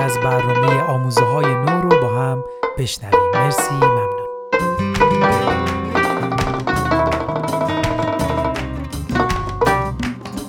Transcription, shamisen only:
0.00 0.64 B4 medium
0.68 1.13 C5 medium
1.17 1.40 B4 medium
1.43 1.65 G4 medium
1.67 1.89 F#4 medium
1.91 2.59 B4 medium
2.63 3.08 C5 medium
3.13 3.34 B4 medium
3.35 3.57 G4 medium
3.58 3.80 F#4 medium
3.82 4.49 B4 medium
4.54 4.98 C5 medium
5.01 5.23 B4 medium
5.24 5.46 G4 medium
5.47 5.92 F#4 medium
5.95 6.02 G4 medium
6.05 6.09 G4 soft
6.10 6.16 G4 medium
6.17 6.22 G4 soft
6.23 6.30 G4 soft
6.32 6.38 G4 soft
6.39 6.46 G4 soft
6.47 6.52 G4 soft
6.54 6.61 G4 soft
6.67 6.90 F#4 medium
6.91 6.98 E4 medium
6.99 7.06 E4 soft
7.07 7.12 E4 soft
7.13 7.19 E4 soft
7.20 7.27 E4 soft
7.28 7.34 E4 soft
7.36 7.42 E4 soft
7.43 7.51 E4 soft
7.53 7.59 E4 soft
7.61 7.67 E4 soft
7.70 7.76 E4 soft
7.77 7.83 E4 soft
7.84 7.89 E4 soft
7.90 7.97 E4 soft
7.99 8.05 E4 soft
8.07 8.11 E4 soft
8.12 8.20 E4 soft
8.21 8.28 E4 soft
8.30 8.36 E4 soft
8.37 8.43 E4 soft
8.45 8.52 E4 soft
9.20 9.45 F#4 medium
9.45 9.58 E4 medium
9.61 9.67 B4 soft
9.67 9.92 G4 medium

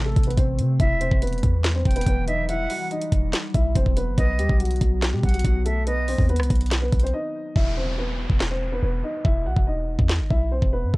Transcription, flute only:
0.80 1.19 E5 loud
1.85 2.25 G5 medium
2.28 2.48 E5 loud
2.49 2.89 F#5 loud
4.18 4.57 D#5 loud
5.24 5.63 F#5 medium
5.66 5.86 E5 medium
5.86 6.26 D#5 loud

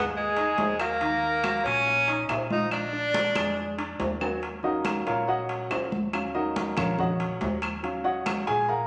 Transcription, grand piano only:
0.00 0.29 G#3 medium
0.00 0.29 G#4 medium
0.37 0.72 D#4 medium
0.37 0.72 D#5 medium
0.80 0.97 F#3 medium
0.80 0.97 F#4 medium
1.01 1.36 D#3 medium
1.01 1.36 D#4 medium
1.43 1.79 F#3 medium
1.43 1.79 F#4 medium
1.87 2.04 A#3 medium
1.87 2.04 A#4 medium
2.07 2.43 D#4 medium
2.07 2.43 D#5 medium
2.50 2.85 F3 medium
2.50 2.86 F4 medium
2.93 3.28 D4 medium
2.93 3.28 D5 medium
3.35 3.71 G#3 medium
3.35 3.71 G#4 medium
3.78 4.13 D4 medium
3.78 4.14 D5 medium
4.21 4.39 F#3 medium
4.21 4.39 F#4 medium
4.63 5.68 F#3 medium
4.63 5.69 C#4 medium
4.63 5.04 D#4 medium
4.63 5.04 F#4 medium
4.63 5.04 A#4 medium
4.63 5.04 D#5 medium
4.63 5.05 F5 medium
5.07 5.28 F4 medium
5.07 5.28 A#4 medium
5.07 5.27 C#5 medium
5.07 5.28 F5 medium
5.28 5.89 F#4 medium
5.28 5.88 C#5 medium
5.28 5.89 D#5 medium
5.28 5.88 F#5 medium
5.70 5.90 F#3 soft
5.70 5.90 C#4 soft
5.70 5.90 F4 soft
6.13 7.80 F#3 medium
6.13 7.80 C#4 medium
6.13 6.76 F5 medium
6.35 6.75 D#4 medium
6.35 6.75 F#4 medium
6.35 6.75 A#4 medium
6.35 6.75 D#5 medium
6.78 6.99 F4 medium
6.78 6.99 A#4 medium
6.78 6.98 C#5 medium
6.78 6.99 F5 medium
6.99 7.60 F#4 medium
6.99 7.60 C#5 medium
6.99 7.60 D#5 medium
6.99 7.59 F#5 medium
7.83 8.45 F#3 medium
7.83 8.45 C#4 soft
7.83 8.45 F5 medium
8.04 8.45 F#4 medium
8.04 8.45 C#5 medium
8.04 8.45 D#5 medium
8.04 8.45 F#5 medium
8.47 8.69 G#4 medium
8.47 8.69 G#5 loud
8.69 8.86 A#4 medium
8.69 8.86 F5 medium
8.69 8.86 F#5 medium
8.69 8.86 A#5 medium

